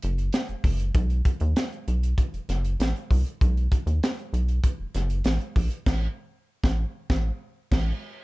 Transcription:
0.02 0.30 F#1 loud
0.02 closed hi-hat medium
0.18 closed hi-hat soft
0.33 snare loud
0.33 closed hi-hat medium
0.49 0.55 F#1 medium
0.49 closed hi-hat soft
0.64 0.91 F#1 medium
0.64 kick medium
0.64 open hi-hat medium
0.80 closed hi-hat medium
0.95 1.21 B1 loud
0.95 kick loud
0.95 closed hi-hat medium
1.10 closed hi-hat soft
1.25 kick loud
1.25 closed hi-hat medium
1.40 1.54 D#2 loud
1.40 closed hi-hat soft
1.56 snare loud
1.56 closed hi-hat medium
1.72 closed hi-hat soft
1.88 2.14 B1 medium
1.88 closed hi-hat medium
2.03 closed hi-hat medium
2.18 kick medium
2.18 closed hi-hat medium
2.33 2.39 F#1 soft
2.33 closed hi-hat soft
2.49 2.75 F#1 loud
2.49 snare soft
2.49 closed hi-hat medium
2.65 closed hi-hat soft
2.80 2.93 A1 medium
2.80 snare loud
2.80 closed hi-hat medium
2.96 closed hi-hat soft
3.11 3.24 C2 medium
3.11 kick medium
3.11 open hi-hat medium
3.27 closed hi-hat soft
3.41 3.68 B1 loud
3.41 kick loud
3.41 closed hi-hat medium
3.57 closed hi-hat soft
3.72 kick loud
3.72 closed hi-hat medium
3.86 4.00 D#2 medium
3.86 closed hi-hat soft
4.03 snare loud
4.03 closed hi-hat medium
4.19 closed hi-hat soft
4.33 4.60 B1 medium
4.33 closed hi-hat medium
4.48 closed hi-hat soft
4.64 kick medium
4.64 closed hi-hat medium
4.80 4.86 F#1 soft
4.95 5.21 F#1 loud
4.95 snare soft
4.95 closed hi-hat medium
5.10 closed hi-hat medium
5.24 5.38 A1 loud
5.24 snare loud
5.24 closed hi-hat medium
5.40 closed hi-hat soft
5.56 5.69 A#1 medium
5.56 kick medium
5.56 open hi-hat medium
5.70 closed hi-hat soft
5.86 6.07 A1 loud
5.86 kick loud
5.86 snare loud
5.86 crash medium
6.63 6.84 A1 loud
6.63 kick loud
6.63 snare loud
7.10 7.31 A1 medium
7.10 kick loud
7.10 snare loud
7.71 7.92 A1 loud
7.71 kick loud
7.71 snare loud
7.71 crash medium

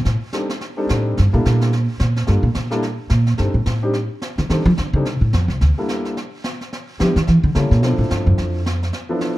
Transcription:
0.05 0.16 A2 medium
0.05 brush sweep soft
0.05 snare soft
0.33 0.48 G3 medium
0.33 0.48 C4 soft
0.33 0.48 D4 soft
0.33 0.48 D#4 soft
0.33 0.48 A4 medium
0.33 snare medium
0.49 snare soft
0.61 brush sweep soft
0.61 snare soft
0.77 1.14 G3 medium
0.77 1.14 C4 medium
0.77 1.14 D4 medium
0.77 1.14 D#4 medium
0.77 1.15 A4 medium
0.89 1.15 A2 medium
0.89 snare medium
1.17 1.33 G2 medium
1.17 brush sweep soft
1.17 snare soft
1.33 1.44 A#2 medium
1.33 1.70 G3 medium
1.33 1.70 A#3 medium
1.33 1.70 D4 medium
1.33 1.70 E4 medium
1.33 1.70 A4 medium
1.45 1.86 A#2 medium
1.45 snare medium
1.61 snare soft
1.73 brush sweep soft
1.73 snare soft
2.00 2.26 A#2 medium
2.00 snare medium
2.16 snare soft
2.27 2.42 G2 medium
2.27 2.42 G3 medium
2.27 2.42 A#3 soft
2.27 2.42 D4 soft
2.27 2.42 F4 soft
2.27 2.43 A4 medium
2.27 brush sweep medium
2.27 snare soft
2.43 2.54 A#2 medium
2.55 2.97 A#2 medium
2.55 snare medium
2.71 2.81 G3 medium
2.71 2.82 A#3 medium
2.71 2.82 D4 medium
2.71 2.82 E4 medium
2.71 2.82 A4 medium
2.71 snare soft
2.82 brush sweep soft
2.82 snare soft
3.10 3.37 A#2 medium
3.10 snare medium
3.27 snare soft
3.38 3.54 G2 medium
3.38 3.53 G3 soft
3.38 3.53 C4 soft
3.38 3.53 D4 soft
3.38 3.54 D#4 soft
3.38 3.54 A4 medium
3.38 brush sweep soft
3.38 snare soft
3.54 3.66 A2 medium
3.66 4.07 A2 medium
3.66 snare medium
3.82 3.93 G3 medium
3.82 3.93 C4 medium
3.82 3.93 D4 medium
3.82 3.93 D#4 medium
3.82 3.93 G4 medium
3.93 brush sweep soft
3.93 snare soft
4.22 snare medium
4.38 4.49 D3 loud
4.38 snare soft
4.49 4.65 D#3 medium
4.49 4.64 G3 medium
4.49 4.64 C4 soft
4.49 4.65 D4 soft
4.49 4.65 D#4 soft
4.49 4.65 A4 medium
4.49 brush sweep soft
4.49 snare soft
4.66 4.77 F3 loud
4.77 4.93 D3 medium
4.77 snare medium
4.93 5.06 C#3 medium
4.93 5.04 G3 medium
4.93 5.04 C4 medium
4.93 5.05 D4 soft
4.93 5.05 D#4 medium
4.93 5.05 A4 medium
5.05 5.21 C3 medium
5.05 brush sweep soft
5.05 snare soft
5.21 5.32 A2 medium
5.33 5.48 F2 medium
5.33 snare medium
5.48 5.60 C2 medium
5.48 snare soft
5.61 5.71 D2 medium
5.61 brush sweep medium
5.61 snare soft
5.78 6.14 G3 medium
5.78 6.14 A#3 soft
5.78 6.15 D4 soft
5.78 6.14 E4 soft
5.78 6.15 A4 medium
5.89 snare medium
6.05 snare soft
6.17 brush sweep soft
6.17 snare soft
6.44 snare medium
6.61 snare soft
6.73 brush sweep soft
6.73 snare soft
6.99 7.15 F3 medium
6.99 7.14 G3 soft
6.99 7.14 B3 soft
6.99 7.14 D4 soft
6.99 7.14 E4 soft
6.99 7.14 G4 medium
6.99 snare medium
7.16 7.27 D#3 medium
7.16 snare soft
7.27 7.43 E3 medium
7.27 brush sweep soft
7.27 snare soft
7.44 7.54 D3 medium
7.55 7.71 C#3 medium
7.55 7.82 G3 soft
7.55 7.82 A#3 soft
7.55 7.82 C#4 soft
7.55 7.82 E4 soft
7.55 7.82 A4 medium
7.55 snare medium
7.71 7.83 A#2 medium
7.71 snare soft
7.82 7.98 B2 medium
7.82 8.58 F3 medium
7.82 8.59 C4 medium
7.82 8.59 D4 medium
7.82 8.59 E4 soft
7.82 8.59 A4 medium
7.82 brush sweep medium
7.82 snare medium
7.98 8.09 A2 medium
8.11 8.26 G2 medium
8.11 snare medium
8.26 8.37 F#2 medium
8.38 8.89 F2 medium
8.38 brush sweep soft
8.38 snare soft
8.66 snare medium
8.83 snare soft
8.93 brush sweep soft
8.93 snare soft
9.09 9.37 F3 medium
9.09 9.37 B3 medium
9.09 9.37 D4 medium
9.09 9.37 E4 medium
9.09 9.37 A4 medium
9.21 snare medium

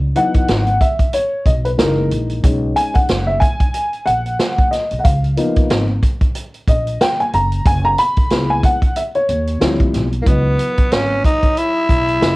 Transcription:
0.00 0.11 C#2 loud
0.15 0.61 E3 medium
0.15 0.61 F#3 soft
0.15 0.61 B3 medium
0.15 0.61 D#4 medium
0.15 0.83 F#5 loud
0.15 closed hi-hat medium
0.34 kick medium
0.34 closed hi-hat soft
0.48 0.76 G#1 medium
0.48 snare loud
0.48 closed hi-hat medium
0.67 closed hi-hat soft
0.81 1.11 E5 medium
0.81 kick medium
0.81 closed hi-hat medium
0.99 kick medium
0.99 closed hi-hat soft
1.13 1.47 C#5 medium
1.13 closed hi-hat medium
1.46 1.74 B1 loud
1.46 1.51 D#5 medium
1.46 kick medium
1.46 closed hi-hat medium
1.65 1.70 B4 medium
1.65 closed hi-hat soft
1.78 2.07 F#1 loud
1.78 2.40 E3 medium
1.78 2.40 G#3 medium
1.78 2.41 A#3 medium
1.78 2.41 D#4 medium
1.78 2.09 A#4 medium
1.78 snare loud
1.78 closed hi-hat loud
2.11 2.39 A#1 medium
2.11 closed hi-hat medium
2.30 closed hi-hat soft
2.43 2.72 B1 loud
2.43 3.37 G#3 medium
2.43 3.38 C#4 soft
2.43 3.38 D#4 medium
2.43 kick loud
2.43 closed hi-hat medium
2.76 2.94 G#5 loud
2.76 closed hi-hat medium
2.94 3.28 F#5 medium
2.94 kick medium
2.94 closed hi-hat soft
3.09 3.37 F#1 medium
3.09 snare loud
3.09 closed hi-hat medium
3.27 3.42 E5 medium
3.40 4.08 G#5 loud
3.40 kick loud
3.40 closed hi-hat medium
3.60 kick medium
3.60 closed hi-hat soft
3.74 closed hi-hat medium
3.93 closed hi-hat soft
4.06 4.35 A#1 medium
4.06 4.68 F#5 loud
4.06 closed hi-hat medium
4.26 closed hi-hat soft
4.39 snare medium
4.39 closed hi-hat medium
4.58 kick medium
4.58 closed hi-hat soft
4.71 4.99 D#5 medium
4.71 snare soft
4.71 closed hi-hat medium
4.91 5.03 B1 medium
4.91 closed hi-hat soft
4.99 5.05 F#5 medium
5.04 5.33 C#2 loud
5.04 5.66 F5 medium
5.04 kick loud
5.04 closed hi-hat medium
5.24 closed hi-hat soft
5.37 5.82 F3 medium
5.37 5.83 A#3 medium
5.37 5.83 B3 medium
5.37 5.83 D#4 medium
5.37 closed hi-hat medium
5.56 kick medium
5.56 closed hi-hat soft
5.70 5.98 G#1 medium
5.70 snare loud
5.70 closed hi-hat medium
6.03 kick medium
6.03 closed hi-hat medium
6.21 kick medium
6.21 closed hi-hat soft
6.35 closed hi-hat medium
6.54 closed hi-hat soft
6.68 6.95 A#1 medium
6.68 7.02 D#5 medium
6.68 kick medium
6.68 closed hi-hat medium
6.87 closed hi-hat soft
7.01 7.20 G5 medium
7.01 snare loud
7.01 closed hi-hat loud
7.20 7.33 G#5 medium
7.20 closed hi-hat soft
7.33 7.61 F#1 medium
7.33 7.67 A#5 loud
7.33 closed hi-hat medium
7.52 closed hi-hat soft
7.65 7.93 F#1 loud
7.65 7.86 G#5 loud
7.65 kick loud
7.65 closed hi-hat medium
7.85 7.99 A#5 loud
7.98 8.51 B5 loud
7.98 closed hi-hat medium
8.17 kick medium
8.17 closed hi-hat soft
8.30 8.59 C#2 medium
8.30 8.76 G#3 medium
8.30 8.76 B3 soft
8.30 8.77 E4 medium
8.30 snare loud
8.30 closed hi-hat medium
8.50 8.63 G#5 loud
8.63 8.98 F#5 loud
8.63 kick medium
8.63 closed hi-hat medium
8.82 kick medium
8.82 closed hi-hat soft
8.96 9.01 E5 medium
8.96 closed hi-hat medium
9.15 9.76 C#5 medium
9.15 closed hi-hat soft
9.29 9.57 D#2 loud
9.29 closed hi-hat medium
9.47 closed hi-hat soft
9.60 9.95 D2 medium
9.60 10.06 F3 medium
9.60 10.06 G3 medium
9.60 10.06 C4 medium
9.60 10.07 E4 medium
9.60 snare loud
9.60 closed hi-hat medium
9.80 kick medium
9.80 closed hi-hat soft
9.94 10.22 B1 medium
9.94 snare soft
9.94 closed hi-hat medium
10.12 closed hi-hat soft
10.22 12.16 E3 medium
10.22 12.17 F#3 soft
10.22 10.28 A#3 medium
10.26 10.54 C#2 loud
10.26 10.94 B3 medium
10.26 12.19 B3 medium
10.26 12.20 D#5 medium
10.26 kick loud
10.26 closed hi-hat medium
10.59 closed hi-hat medium
10.78 kick medium
10.78 closed hi-hat soft
10.92 11.20 G#1 medium
10.92 11.24 C#4 medium
10.92 snare loud
10.92 closed hi-hat medium
11.24 11.59 D#4 medium
11.24 kick medium
11.24 closed hi-hat medium
11.43 kick medium
11.43 closed hi-hat soft
11.57 12.35 E4 loud
11.57 closed hi-hat medium
11.89 12.17 B1 medium
11.89 kick medium
11.89 closed hi-hat medium
12.08 closed hi-hat soft
12.20 12.35 F#1 medium
12.20 12.35 E3 medium
12.20 12.35 G#3 medium
12.20 12.35 A#3 medium
12.20 12.35 D#5 medium
12.20 snare loud
12.20 closed hi-hat medium

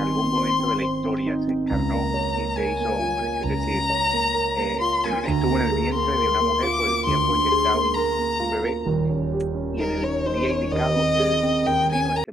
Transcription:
0.00 1.71 G#1 medium
0.00 1.71 G#2 medium
0.00 0.28 D#3 soft
0.00 0.15 C4 soft
0.00 1.26 D#4 soft
0.00 0.38 C5 soft
0.00 1.25 C6 loud
0.15 0.50 C4 soft
0.38 0.72 C5 soft
0.59 0.94 C4 soft
0.82 1.17 C5 medium
1.04 1.39 C4 soft
1.26 1.61 D#4 medium
1.48 1.70 C4 soft
1.69 3.40 C#2 medium
1.69 2.57 A#5 medium
1.93 2.27 A#3 medium
2.14 2.48 C#5 medium
2.35 2.70 A#3 medium
2.56 2.91 A#4 medium
2.56 3.44 G#5 loud
2.79 3.13 A#3 medium
3.00 3.35 F4 medium
3.21 3.57 A#3 medium
3.43 5.22 C#2 medium
3.43 4.80 A#5 loud
3.66 4.02 C#3 medium
3.90 4.26 C#5 medium
4.13 4.49 A#3 medium
4.34 4.71 A#4 medium
4.58 4.95 A#3 medium
4.81 5.17 F4 medium
4.81 5.06 C6 loud
5.04 5.27 A#3 medium
5.04 5.27 G#5 medium
5.26 7.03 D2 medium
5.26 5.94 A#5 loud
5.50 5.85 A#3 medium
5.72 6.08 G#4 medium
5.94 6.31 A#3 medium
5.94 6.63 C6 loud
6.17 6.53 A#4 medium
6.40 6.76 A#3 medium
6.62 6.98 F4 medium
6.62 7.05 D6 loud
6.85 7.20 A#3 medium
7.06 8.82 D2 medium
7.06 7.95 C6 loud
7.30 7.64 D3 medium
7.52 7.86 G#4 medium
7.74 8.08 A#3 medium
7.94 8.31 A#4 medium
7.94 8.85 A#5 loud
8.18 8.54 A#3 medium
8.40 8.76 F4 medium
8.64 8.86 A#3 medium
8.86 10.68 D#1 medium
8.86 10.68 D#2 medium
9.10 9.46 C#4 medium
9.33 9.69 G4 medium
9.55 9.92 C#4 medium
9.78 10.16 D#4 medium
9.78 10.05 A#4 medium
10.02 10.39 C#4 medium
10.02 10.27 C#5 medium
10.26 10.63 D#4 medium
10.26 10.51 C5 loud
10.49 10.72 C#4 medium
10.49 10.73 C#5 medium
10.71 11.64 D#2 medium
10.71 11.68 D#5 loud
10.96 11.33 C4 medium
11.20 11.57 G#4 medium
11.43 11.67 C4 medium
11.66 12.24 D#2 medium
11.66 11.91 G5 loud
11.92 12.24 C#4 medium
11.92 12.17 G#5 medium
12.16 12.24 A#4 medium
12.16 12.24 A#5 loud

